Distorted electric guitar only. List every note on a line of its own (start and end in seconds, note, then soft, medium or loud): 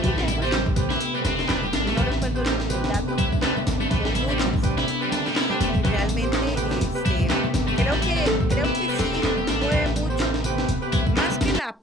0.04 0.15 A3 medium
0.18 0.23 G3 loud
0.28 0.35 E4 medium
0.42 0.50 G3 loud
0.91 1.13 E4 medium
1.15 1.19 G3 loud
1.25 1.48 C4 loud
1.49 1.62 D4 loud
1.63 1.72 G4 loud
1.73 1.84 D4 medium
1.87 1.95 A3 medium
1.97 2.08 A3 loud
3.18 3.25 E4 medium
3.43 3.53 A3 loud
3.81 3.86 A3 medium
3.91 4.02 A3 medium
4.05 4.10 G3 loud
4.15 4.22 E4 medium
4.29 4.37 G3 loud
4.78 5.00 E4 medium
5.02 5.06 G3 loud
5.12 5.25 D4 loud
5.26 5.34 G3 loud
5.36 5.49 E4 medium
5.50 5.58 D4 loud
5.61 5.67 A3 loud
5.85 5.95 A3 loud
7.06 7.12 E4 medium
7.30 7.40 A3 loud
7.68 7.73 A3 medium
7.78 7.89 A3 medium
7.92 7.97 G3 loud
8.03 8.09 E4 medium
8.16 8.24 G3 loud
8.65 8.88 E4 medium
8.89 8.94 G3 loud
8.99 9.22 C4 loud
9.23 9.36 D4 loud
9.37 9.46 G4 loud
9.48 9.58 D4 medium
9.62 9.69 A3 medium
9.72 9.82 A3 loud
10.93 10.99 E4 medium
11.17 11.28 A3 loud
11.55 11.60 A3 medium